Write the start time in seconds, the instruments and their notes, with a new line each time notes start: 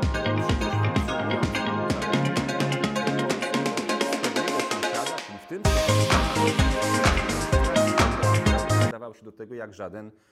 Already playing: analog synth pad D#3 G#3 C5
0.02 analog synth bass G#1, analog synth pad F4, kick, snare
0.14 synth stab G#3 D#4 G4 C5, muted clean electric guitar stroke
0.26 analog synth bass G#2, clean electric guitar A#3
0.38 clean electric guitar C4
0.49 analog synth bass G#1, clean electric guitar A#3, kick, snare
0.61 synth stab G#3 D#4 G4 C5
0.73 analog synth bass G#2, muted clean electric guitar stroke
0.85 clean electric guitar C4
0.96 analog synth bass G#1, clean electric guitar G#3, kick, snare
1.08 synth stab G#3 D#4 G4 A#4
1.19 analog synth bass G#2, muted clean electric guitar stroke
1.31 clean electric guitar A#3
1.43 analog synth bass G#1, muted clean electric guitar stroke, kick, snare
1.55 synth stab G#3 D#4 G4 C5, clean electric guitar C4
1.66 analog synth bass G#2, clean electric guitar A#3
1.90 analog synth bass C#2, analog synth pad C#3 F3, kick, snare, closed hi-hat
2.01 synth stab G#3 C#4 F4 C5, muted clean electric guitar stroke, closed hi-hat
2.13 analog synth bass C#3, clean electric guitar A#3, snare
2.25 clean electric guitar C4, closed hi-hat
2.37 analog synth bass C#2, clean electric guitar A#3, kick, snare, clap, closed hi-hat
2.48 synth stab G#3 C#4 F4 C5, closed hi-hat
2.60 analog synth bass C#3, muted clean electric guitar stroke, snare
2.72 clean electric guitar C4, closed hi-hat
2.84 analog synth bass C#2, clean electric guitar G#3, kick, snare, closed hi-hat
2.95 synth stab G#3 C#4 F4 C5, closed hi-hat
3.07 analog synth bass C#3, muted clean electric guitar stroke, snare
3.19 clean electric guitar A#3, closed hi-hat
3.30 analog synth bass C#2, muted clean electric guitar stroke, kick, snare, clap, closed hi-hat
3.42 synth stab G#3 C#4 F4 C5, clean electric guitar C4, closed hi-hat
3.54 analog synth bass C#3, clean electric guitar A#3, snare
3.66 snare, closed hi-hat
3.77 analog synth bass C#2, kick, snare, closed hi-hat, shaker
3.89 synth stab G#3 C#4 F4 C5, muted clean electric guitar stroke, snare, closed hi-hat, shaker
4.01 analog synth bass C#3, clean electric guitar A#3, snare, open hi-hat, shaker
4.13 clean electric guitar C4, snare, closed hi-hat, shaker
4.24 analog synth bass C#2, clean electric guitar A#3, kick, snare, clap, closed hi-hat, shaker
4.36 synth stab G#3 C#4 F4 C5, snare, closed hi-hat, shaker
4.48 analog synth bass C#3, muted clean electric guitar stroke, snare, open hi-hat, shaker
4.60 clean electric guitar C4, snare, closed hi-hat, shaker
4.71 analog synth bass C#2, clean electric guitar G#3, snare, closed hi-hat, shaker
4.83 synth stab G#3 C#4 F4 C5, snare, closed hi-hat, shaker
4.94 analog synth bass C#3, muted clean electric guitar stroke, clap, open hi-hat, shaker
5.06 clean electric guitar A#3, closed hi-hat, shaker
5.18 kick, snare
5.65 analog synth bass G#1, analog synth pad D#3 G#3 D#4 G4, synth stab G#3 C4 D#4 G4 C5, analog synth lead D#5, kick, closed hi-hat, crash, downlifter, shaker
5.77 muted clean electric guitar stroke, shaker
5.88 analog synth bass G#2, clean electric guitar A#3, analog synth lead C5, open hi-hat, shaker
6.00 clean electric guitar C4, shaker
6.12 analog synth bass G#1, synth stab G#3 C4 D#4 G4 C5, clean electric guitar A#3, kick, snare, clap, closed hi-hat, shaker
6.24 shaker
6.35 analog synth bass G#2, analog synth lead A#4, muted clean electric guitar stroke, open hi-hat, shaker
6.47 clean electric guitar C4, shaker
6.59 analog synth bass G#1, synth stab G#3 C4 D#4 G4 C5, clean electric guitar G#3, kick, closed hi-hat, shaker
6.71 shaker
6.82 analog synth bass G#2, analog synth lead C5, muted clean electric guitar stroke, open hi-hat, shaker
6.94 clean electric guitar A#3, shaker
7.05 analog synth bass F1, synth stab G#3 C4 D#4 G4 C5, muted clean electric guitar stroke, kick, snare, clap, closed hi-hat, shaker
7.17 clean electric guitar C4, shaker
7.29 analog synth bass G1, clean electric guitar A#3, open hi-hat, shaker
7.41 shaker
7.52 analog synth bass G#1, synth stab G#3 C4 D#4 G4 C5, analog synth pad F4, analog synth lead C5, kick, closed hi-hat, shaker
7.64 muted clean electric guitar stroke, shaker
7.76 analog synth bass G#2, clean electric guitar A#3, analog synth lead D#5, open hi-hat, shaker
7.87 clean electric guitar C4, shaker
7.99 analog synth bass G#1, synth stab G#3 C4 D#4 G4 C5, clean electric guitar A#3, kick, snare, clap, closed hi-hat, shaker
8.11 shaker
8.23 analog synth bass G#2, analog synth lead C5, muted clean electric guitar stroke, open hi-hat, shaker
8.34 clean electric guitar C4, shaker
8.46 analog synth bass G#1, clean electric guitar G#3, synth stab G#3 C4 D#4 G4 C5, kick, closed hi-hat, shaker
8.58 shaker
8.70 analog synth bass G#2, analog synth lead D#5, muted clean electric guitar stroke, open hi-hat, shaker
8.81 clean electric guitar A#3, shaker